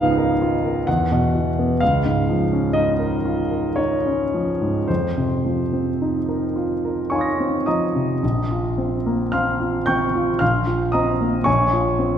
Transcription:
grand piano
Already playing: C#2 G#2 F3 B3 D#4 F5 G#5
0.18 A#4
0.42 F4
0.65 A#4
0.87 E2 F#5
1.12 B2
1.35 E3
1.59 B3
1.80 C#2 F5
2.06 G#2
2.29 F3
2.53 C#4
2.73 D#4 D#5
2.99 A#4
3.26 F4
3.51 A#4
3.76 D#4 C#5
4.05 C#4
4.34 F3
4.62 G#2
4.88 F2 C5
5.17 C3
5.45 F3
5.73 C4
6.01 D#4
6.29 A#4
6.56 F4
6.85 A#4
7.10 D#4 C#5 F5 G#5 C#6
7.15 C6 D#6
7.21 A#6
7.40 C4
7.66 F3 D#5 A#5 D#6
7.95 C3
8.23 A#1
8.51 F4
8.78 C4
9.06 A#3
9.32 C4 F5 C6 F6
9.60 F4
9.86 C4 G5 C#6 G6
10.15 F4
10.39 A#1 F5 C6 F6
10.67 F4
10.92 C4 D#5 A#5 D#6
11.21 A#3
11.44 A#1 C#5 G#5 C#6
11.73 F4
11.99 C4

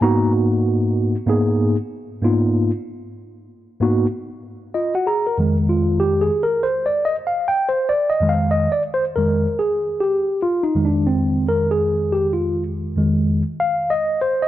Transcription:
tine electric piano
0.01 G#2 A#3 B3 D#4 F#4 A#5
1.26 G#2 A#3 B3 D#4 G#4
2.22 G#2 A#3 B3 D#4 F4
3.80 G#2 A#3 B3 D#4 F#4
4.74 F4 D#5
4.94 F#4 F#5
5.06 G#4 A#5
5.27 A#4
5.38 F2 D#3 G#3
5.69 F4
6.00 G4
6.21 G#4
6.43 A#4
6.63 C5
6.86 D5
7.05 D#5
7.27 F5
7.48 G5
7.69 C5
7.89 D5
8.10 D#5
8.20 F2 D#3 G#3
8.29 F5
8.51 D#5
8.72 D5
8.94 C5
9.16 F2 D#3 G#3 A#4
9.59 G#4
10.00 G4
10.42 F4
10.63 D#4
10.75 F2 D#3 G#3
10.85 D4
11.07 C4
11.49 A#4
11.71 G#4
12.12 G4
12.33 F4
12.96 F2 D#3 G#3
13.60 F5
13.90 D#5
14.21 C5
14.42 D#5

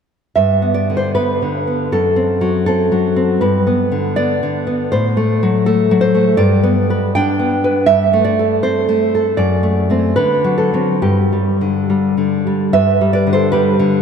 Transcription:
nylon-string guitar
0.35 G2 E5
0.62 B3
0.74 D5
0.90 D3
0.97 C5
1.15 B3 B4
1.42 D3
1.67 B3
1.92 F#2 A4
2.16 C4
2.41 F#3
2.66 C4 A4
2.92 F#3
3.16 C4
3.41 G2 B4
3.67 B3
3.92 D3
4.16 B3 D5
4.43 D3
4.67 B3
4.92 A2 C5
5.17 A3
5.43 F#3
5.66 A3 A4
5.91 F#3
6.01 C5
6.15 A3
6.37 G2 D5
6.63 B3
6.90 B4
7.15 D4 G5
7.39 B3
7.64 B4
7.86 G2 E5
8.13 A3
8.25 D5
8.39 A4
8.63 C4 C5
8.89 A3
9.15 A4
9.37 F#2 D5
9.63 A3
9.90 A3 C4
10.16 D3 B4
10.44 F#3
10.58 A4
10.74 F#3 C4
11.02 G2 G4
11.33 G3
11.61 D3
11.90 G3
12.17 D3
12.47 G3
12.73 G2 B4 E5
13.01 G3
13.13 B4 D5
13.27 D3
13.33 A4 C5
13.52 G3 G4 B4
13.79 D3

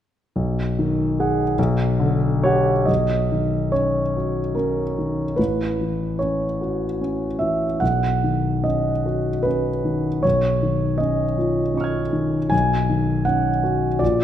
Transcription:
grand piano
0.36 B1
0.79 D#3
1.20 G#4 F#5
1.59 B1
2.00 D3
2.44 G4 C#5 F#5
2.86 B1 D#5
3.32 D#3
3.72 C#4 C#5
4.17 F#4
4.55 C#4 A#4
4.98 D#3
5.36 A1 B4
5.81 E3
6.19 C#4 C#5
6.61 F#4
7.01 C#4
7.39 E3 E5
7.80 B1 F#5
8.24 D#3
8.64 C#4 D#5
9.06 F#4
9.43 C#4 B4
9.85 D#3
10.23 B1 C#5
10.63 D#3
10.98 C#4 D#5
11.38 F4
11.74 C#4 D#5 C#6
11.81 F6 G#6
12.13 D#3
12.50 B1 G#5
12.90 D#3
13.25 C#4 F#5
13.63 F#4
13.99 A#1 D5

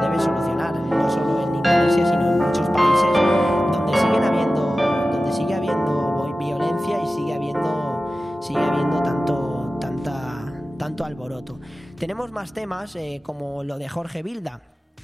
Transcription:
church bells
Already playing: C#4 A4 E5 E6
0.18 E4
0.91 C#4 A4
1.65 F3 F5 F6
2.40 D4 A4
2.77 C5 C6
3.15 G3 D4 A#4 D5 D6
3.93 A3 G4 A4 C#5 C#6
4.78 D4 D5 D6
5.68 F4 A4
6.60 F4
7.55 F4 A4
8.54 D3 A3 F4 A4 D5 F5

